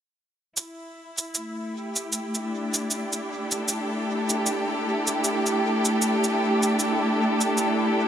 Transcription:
0.57 8.07 E4 medium
0.57 shaker soft
1.18 shaker soft
1.34 8.07 A3 medium
1.34 shaker soft
1.76 8.07 G4 medium
1.96 shaker soft
2.12 shaker soft
2.35 8.07 D4 medium
2.35 shaker soft
2.74 shaker soft
2.91 shaker soft
3.13 shaker soft
3.50 8.07 A4 medium
3.50 shaker soft
3.68 shaker soft
4.30 shaker soft
4.46 shaker soft
5.07 shaker soft
5.24 shaker soft
5.46 shaker soft
5.85 shaker soft
6.02 shaker soft
6.24 shaker soft
6.63 shaker soft
6.79 shaker soft
7.41 shaker soft
7.58 shaker soft

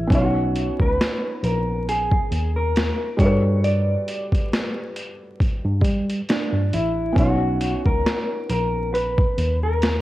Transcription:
0.00 0.14 E4 medium
0.07 0.68 B1 loud
0.07 3.14 B3 medium
0.07 3.15 C#4 medium
0.07 kick loud
0.12 3.16 D#4 medium
0.12 0.81 F#4 medium
0.12 3.17 C#5 medium
0.12 closed hi-hat medium
0.55 closed hi-hat medium
0.79 0.96 C#2 medium
0.79 1.44 B4 medium
0.79 kick medium
1.01 snare loud
1.01 closed hi-hat medium
1.43 2.18 A#1 medium
1.43 1.89 A#4 medium
1.43 closed hi-hat medium
1.89 2.56 G#4 loud
1.89 closed hi-hat medium
2.12 kick medium
2.31 2.89 D#2 medium
2.31 closed hi-hat medium
2.56 3.20 A#4 loud
2.76 snare loud
2.76 closed hi-hat medium
3.17 3.94 G2 loud
3.17 6.67 G3 medium
3.17 6.68 F#4 medium
3.17 3.64 C#5 loud
3.17 kick loud
3.17 closed hi-hat medium
3.22 6.70 A4 medium
3.22 6.71 B4 medium
3.64 5.36 D5 loud
3.64 closed hi-hat medium
4.08 closed hi-hat medium
4.32 kick medium
4.32 closed hi-hat soft
4.53 snare medium
4.53 closed hi-hat medium
4.96 closed hi-hat medium
5.40 kick medium
5.40 closed hi-hat medium
5.65 5.81 G2 medium
5.81 6.20 G3 medium
5.81 kick medium
5.81 closed hi-hat medium
6.10 closed hi-hat medium
6.29 6.74 D4 medium
6.29 snare loud
6.29 closed hi-hat medium
6.53 6.69 G2 medium
6.73 7.10 A1 medium
6.73 7.18 E4 medium
6.73 closed hi-hat medium
7.13 7.74 B1 loud
7.13 10.01 B3 medium
7.13 10.01 C#4 medium
7.13 kick loud
7.18 10.01 D#4 medium
7.18 7.86 F#4 medium
7.18 10.01 C#5 medium
7.18 closed hi-hat medium
7.61 closed hi-hat medium
7.85 8.02 C#2 medium
7.85 8.49 A#4 medium
7.85 kick medium
8.06 snare medium
8.06 closed hi-hat medium
8.50 9.24 A#1 medium
8.50 8.91 A#4 medium
8.50 closed hi-hat medium
8.94 9.63 B4 loud
8.94 closed hi-hat medium
9.18 kick medium
9.38 9.95 D#2 medium
9.38 closed hi-hat medium
9.63 10.01 A#4 loud
9.82 snare loud
9.82 closed hi-hat medium

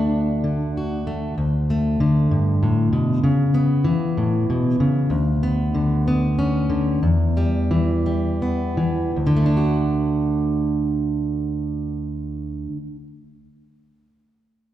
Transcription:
0.00 1.36 D2 medium
0.00 0.43 D3 medium
0.00 1.06 A3 soft
0.00 1.37 D4 medium
0.44 1.99 D3 medium
0.77 1.34 F#4 soft
1.07 1.34 A3 soft
1.38 2.30 D2 medium
1.70 3.21 A3 medium
2.00 3.24 D3 medium
2.31 2.62 G2 medium
2.63 2.92 A2 medium
2.93 3.23 B2 medium
3.24 3.86 C#3 medium
3.54 5.43 B3 medium
3.84 5.06 E3 medium
4.18 4.48 A2 medium
4.50 4.80 B2 medium
4.80 5.11 C#3 medium
5.10 7.02 D2 medium
5.43 6.07 B3 soft
5.75 6.68 D3 medium
6.08 7.00 B3 soft
6.39 6.99 C#4 soft
6.70 7.02 D3 medium
7.03 9.11 E2 medium
7.37 8.05 G3 soft
7.71 8.76 E3 medium
8.06 9.16 G3 soft
8.42 9.16 B3 soft
8.77 9.11 E3 medium
9.16 12.66 D2 medium
9.27 12.77 D3 medium
9.37 12.87 A3 soft
9.46 12.96 D4 medium
9.57 13.07 F#4 soft

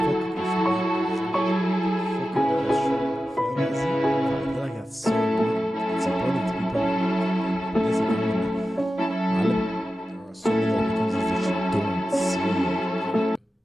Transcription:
0.00 0.28 F#3 medium
0.00 0.29 E4 medium
0.00 0.29 F#4 medium
0.00 0.29 A4 loud
0.00 0.63 A4 medium
0.00 0.63 A5 medium
0.35 1.29 F#3 medium
0.35 1.29 E4 medium
0.35 1.29 F#4 medium
0.35 1.29 A4 loud
0.66 0.97 C#5 medium
0.66 0.97 C#6 medium
1.32 2.28 F#3 loud
1.32 2.28 E4 medium
1.32 2.29 G#4 medium
1.32 2.29 A4 loud
1.32 1.53 C#5 medium
1.32 1.52 C#6 medium
2.34 3.30 C#3 medium
2.34 3.30 C#4 medium
2.34 3.30 E4 medium
2.34 2.67 G#4 medium
2.34 3.31 B4 loud
2.34 2.66 G#5 medium
2.69 3.33 G#4 medium
2.69 3.33 G#5 medium
3.37 3.68 B4 medium
3.37 3.67 B5 medium
3.56 3.68 C#3 loud
3.56 3.69 C#4 medium
3.56 3.69 E4 medium
3.56 3.70 B4 loud
3.70 4.65 C#3 loud
3.70 4.65 C#4 medium
3.70 4.65 E4 loud
3.70 4.65 B4 loud
4.04 4.22 G#4 medium
4.04 4.22 G#5 medium
5.05 5.68 F#3 medium
5.05 5.36 A3 medium
5.05 5.69 C#4 medium
5.05 5.69 E4 medium
5.05 5.36 A4 loud
5.05 5.69 A4 loud
5.39 6.03 A3 medium
5.39 6.02 A4 medium
5.72 6.67 F#3 medium
5.72 6.67 C#4 medium
5.72 6.68 E4 medium
5.72 6.68 A4 loud
6.06 6.37 C#4 medium
6.06 6.36 C#5 medium
6.74 7.68 F#3 loud
6.74 7.69 C#4 medium
6.74 6.93 C#4 medium
6.74 7.69 E4 medium
6.74 7.69 A4 loud
6.74 6.92 C#5 medium
7.74 8.69 F#3 medium
7.74 8.06 A3 medium
7.74 8.69 C#4 medium
7.74 8.70 E4 medium
7.74 8.05 A4 medium
7.74 8.70 A4 loud
8.08 8.72 A3 medium
8.08 8.72 A4 medium
8.77 9.08 C#4 medium
8.77 9.07 C#5 medium
8.97 9.07 F#3 loud
8.97 9.08 C#4 medium
8.97 9.08 E4 medium
8.97 9.09 A4 loud
9.08 10.04 F#3 medium
9.08 10.04 C#4 medium
9.08 10.04 E4 medium
9.08 10.04 A4 loud
9.45 9.63 A3 medium
9.45 9.62 A4 medium
10.45 11.08 F#3 medium
10.45 10.76 A3 medium
10.45 11.08 C#4 medium
10.45 11.08 E4 medium
10.45 10.75 A4 loud
10.45 11.09 A4 loud
10.78 11.42 A3 medium
10.78 11.42 A4 medium
11.12 12.06 F#3 medium
11.12 12.07 C#4 medium
11.12 12.07 E4 medium
11.12 12.07 A4 loud
11.46 11.77 C#4 medium
11.46 11.76 C#5 medium
12.12 13.08 F#3 loud
12.12 12.31 C#4 medium
12.12 13.08 C#4 medium
12.12 13.08 E4 medium
12.12 13.09 A4 loud
12.12 12.31 C#5 medium
13.14 13.36 F#3 medium
13.14 13.36 A3 medium
13.14 13.36 C#4 medium
13.14 13.36 E4 medium
13.14 13.36 A4 medium
13.14 13.36 A4 loud

